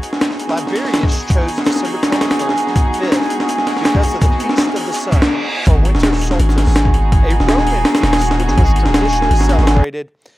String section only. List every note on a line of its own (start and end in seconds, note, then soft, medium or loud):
0.00 5.63 B3 medium
0.00 5.63 D#4 medium
0.00 5.63 F#4 medium
0.00 5.63 G#4 medium
5.67 9.84 B3 medium
5.67 9.84 D#4 medium
5.67 9.84 F#4 medium
5.67 9.84 G#4 medium